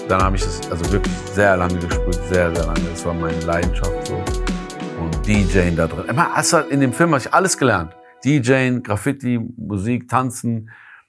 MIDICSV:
0, 0, Header, 1, 5, 480
1, 0, Start_track
1, 0, Key_signature, 1, "minor"
1, 0, Tempo, 428571
1, 221, Time_signature, 4, 2, 24, 8
1, 10248, End_track
2, 0, Start_track
2, 0, Title_t, "Felt piano"
2, 0, Program_c, 0, 0
2, 0, Note_on_c, 0, 67, 94
2, 371, Note_off_c, 0, 67, 0
2, 462, Note_on_c, 0, 69, 86
2, 732, Note_off_c, 0, 69, 0
2, 941, Note_on_c, 0, 66, 94
2, 2051, Note_off_c, 0, 66, 0
2, 2140, Note_on_c, 0, 71, 96
2, 2771, Note_off_c, 0, 71, 0
2, 2861, Note_on_c, 0, 74, 99
2, 3491, Note_off_c, 0, 74, 0
2, 3581, Note_on_c, 0, 71, 90
2, 4211, Note_off_c, 0, 71, 0
2, 4302, Note_on_c, 0, 71, 84
2, 4572, Note_off_c, 0, 71, 0
2, 4782, Note_on_c, 0, 66, 99
2, 5892, Note_off_c, 0, 66, 0
2, 5980, Note_on_c, 0, 67, 86
2, 6162, Note_off_c, 0, 67, 0
2, 10248, End_track
3, 0, Start_track
3, 0, Title_t, "Ambient pad"
3, 0, Program_c, 1, 92
3, 0, Note_on_c, 1, 64, 72
3, 0, Note_on_c, 1, 71, 79
3, 0, Note_on_c, 1, 78, 75
3, 223, Note_on_c, 1, 59, 75
3, 992, Note_off_c, 1, 64, 0
3, 992, Note_off_c, 1, 78, 0
3, 2143, Note_on_c, 1, 64, 74
3, 2789, Note_off_c, 1, 59, 0
3, 2840, Note_on_c, 1, 78, 71
3, 4062, Note_on_c, 1, 62, 79
3, 4451, Note_off_c, 1, 78, 0
3, 4452, Note_off_c, 1, 64, 0
3, 4452, Note_off_c, 1, 71, 0
3, 4498, Note_on_c, 1, 69, 77
3, 5022, Note_off_c, 1, 62, 0
3, 5022, Note_on_c, 1, 59, 86
3, 5412, Note_off_c, 1, 69, 0
3, 5982, Note_off_c, 1, 59, 0
3, 5982, Note_on_c, 1, 64, 77
3, 6058, Note_on_c, 1, 71, 76
3, 6131, Note_on_c, 1, 78, 76
3, 7856, Note_off_c, 1, 64, 0
3, 7856, Note_off_c, 1, 78, 0
3, 7857, Note_off_c, 1, 71, 0
3, 10248, End_track
4, 0, Start_track
4, 0, Title_t, "Analog synth pad"
4, 0, Program_c, 2, 89
4, 0, Note_on_c, 2, 52, 82
4, 0, Note_on_c, 2, 55, 74
4, 0, Note_on_c, 2, 59, 74
4, 0, Note_on_c, 2, 67, 88
4, 201, Note_off_c, 2, 52, 0
4, 201, Note_off_c, 2, 55, 0
4, 201, Note_off_c, 2, 67, 0
4, 222, Note_on_c, 2, 50, 82
4, 222, Note_on_c, 2, 54, 75
4, 222, Note_on_c, 2, 66, 86
4, 2122, Note_off_c, 2, 50, 0
4, 2122, Note_off_c, 2, 54, 0
4, 2123, Note_off_c, 2, 66, 0
4, 2142, Note_on_c, 2, 52, 79
4, 2142, Note_on_c, 2, 55, 72
4, 2142, Note_on_c, 2, 67, 88
4, 4015, Note_off_c, 2, 59, 0
4, 4043, Note_off_c, 2, 52, 0
4, 4043, Note_off_c, 2, 55, 0
4, 4043, Note_off_c, 2, 67, 0
4, 4061, Note_on_c, 2, 54, 68
4, 4061, Note_on_c, 2, 57, 73
4, 4061, Note_on_c, 2, 66, 88
4, 4062, Note_on_c, 2, 50, 76
4, 5008, Note_off_c, 2, 54, 0
4, 5011, Note_off_c, 2, 57, 0
4, 5012, Note_off_c, 2, 50, 0
4, 5021, Note_on_c, 2, 54, 69
4, 5021, Note_on_c, 2, 59, 70
4, 5022, Note_on_c, 2, 51, 76
4, 5962, Note_off_c, 2, 66, 0
4, 5969, Note_off_c, 2, 59, 0
4, 5972, Note_off_c, 2, 51, 0
4, 5972, Note_off_c, 2, 54, 0
4, 5982, Note_on_c, 2, 52, 74
4, 5982, Note_on_c, 2, 55, 69
4, 5982, Note_on_c, 2, 59, 64
4, 5983, Note_on_c, 2, 67, 80
4, 6204, Note_off_c, 2, 52, 0
4, 6205, Note_off_c, 2, 55, 0
4, 6205, Note_off_c, 2, 59, 0
4, 6205, Note_off_c, 2, 67, 0
4, 10248, End_track
5, 0, Start_track
5, 0, Title_t, "Drums"
5, 109, Note_on_c, 9, 42, 36
5, 221, Note_off_c, 9, 42, 0
5, 221, Note_on_c, 9, 36, 120
5, 221, Note_on_c, 9, 42, 78
5, 333, Note_off_c, 9, 36, 0
5, 333, Note_off_c, 9, 42, 0
5, 461, Note_on_c, 9, 42, 51
5, 573, Note_off_c, 9, 42, 0
5, 700, Note_on_c, 9, 42, 75
5, 812, Note_off_c, 9, 42, 0
5, 941, Note_on_c, 9, 36, 99
5, 941, Note_on_c, 9, 42, 47
5, 941, Note_on_c, 9, 82, 82
5, 983, Note_off_c, 9, 42, 0
5, 983, Note_on_c, 9, 42, 64
5, 1020, Note_off_c, 9, 42, 0
5, 1020, Note_on_c, 9, 42, 75
5, 1053, Note_off_c, 9, 36, 0
5, 1053, Note_off_c, 9, 82, 0
5, 1132, Note_off_c, 9, 42, 0
5, 1181, Note_on_c, 9, 38, 110
5, 1181, Note_on_c, 9, 42, 75
5, 1293, Note_off_c, 9, 38, 0
5, 1293, Note_off_c, 9, 42, 0
5, 1422, Note_on_c, 9, 42, 53
5, 1534, Note_off_c, 9, 42, 0
5, 1901, Note_on_c, 9, 42, 50
5, 2013, Note_off_c, 9, 42, 0
5, 2029, Note_on_c, 9, 42, 35
5, 2141, Note_off_c, 9, 42, 0
5, 2141, Note_on_c, 9, 36, 114
5, 2142, Note_on_c, 9, 42, 81
5, 2253, Note_off_c, 9, 36, 0
5, 2254, Note_off_c, 9, 42, 0
5, 2381, Note_on_c, 9, 42, 53
5, 2381, Note_on_c, 9, 82, 66
5, 2493, Note_off_c, 9, 42, 0
5, 2493, Note_off_c, 9, 82, 0
5, 2621, Note_on_c, 9, 42, 80
5, 2733, Note_off_c, 9, 42, 0
5, 2861, Note_on_c, 9, 36, 99
5, 2861, Note_on_c, 9, 42, 47
5, 2861, Note_on_c, 9, 82, 80
5, 2904, Note_off_c, 9, 42, 0
5, 2904, Note_on_c, 9, 42, 63
5, 2941, Note_off_c, 9, 42, 0
5, 2941, Note_on_c, 9, 42, 81
5, 2973, Note_off_c, 9, 36, 0
5, 2973, Note_off_c, 9, 82, 0
5, 3053, Note_off_c, 9, 42, 0
5, 3102, Note_on_c, 9, 38, 114
5, 3102, Note_on_c, 9, 42, 77
5, 3214, Note_off_c, 9, 38, 0
5, 3214, Note_off_c, 9, 42, 0
5, 3341, Note_on_c, 9, 42, 55
5, 3453, Note_off_c, 9, 42, 0
5, 3709, Note_on_c, 9, 38, 37
5, 3821, Note_off_c, 9, 38, 0
5, 3822, Note_on_c, 9, 42, 51
5, 3934, Note_off_c, 9, 42, 0
5, 3950, Note_on_c, 9, 42, 37
5, 4061, Note_on_c, 9, 36, 113
5, 4062, Note_off_c, 9, 42, 0
5, 4062, Note_on_c, 9, 42, 82
5, 4173, Note_off_c, 9, 36, 0
5, 4174, Note_off_c, 9, 42, 0
5, 4302, Note_on_c, 9, 42, 55
5, 4302, Note_on_c, 9, 82, 63
5, 4414, Note_off_c, 9, 42, 0
5, 4414, Note_off_c, 9, 82, 0
5, 4542, Note_on_c, 9, 42, 83
5, 4654, Note_off_c, 9, 42, 0
5, 4781, Note_on_c, 9, 36, 103
5, 4782, Note_on_c, 9, 42, 51
5, 4782, Note_on_c, 9, 82, 77
5, 4824, Note_off_c, 9, 42, 0
5, 4824, Note_on_c, 9, 42, 65
5, 4861, Note_off_c, 9, 42, 0
5, 4861, Note_on_c, 9, 42, 84
5, 4893, Note_off_c, 9, 36, 0
5, 4894, Note_off_c, 9, 82, 0
5, 4973, Note_off_c, 9, 42, 0
5, 5021, Note_on_c, 9, 38, 116
5, 5021, Note_on_c, 9, 42, 82
5, 5133, Note_off_c, 9, 38, 0
5, 5133, Note_off_c, 9, 42, 0
5, 5262, Note_on_c, 9, 42, 55
5, 5374, Note_off_c, 9, 42, 0
5, 5389, Note_on_c, 9, 38, 37
5, 5501, Note_off_c, 9, 38, 0
5, 5741, Note_on_c, 9, 36, 63
5, 5742, Note_on_c, 9, 42, 55
5, 5853, Note_off_c, 9, 36, 0
5, 5854, Note_off_c, 9, 42, 0
5, 5870, Note_on_c, 9, 42, 39
5, 5981, Note_on_c, 9, 36, 110
5, 5982, Note_off_c, 9, 42, 0
5, 5982, Note_on_c, 9, 49, 89
5, 6093, Note_off_c, 9, 36, 0
5, 6094, Note_off_c, 9, 49, 0
5, 10248, End_track
0, 0, End_of_file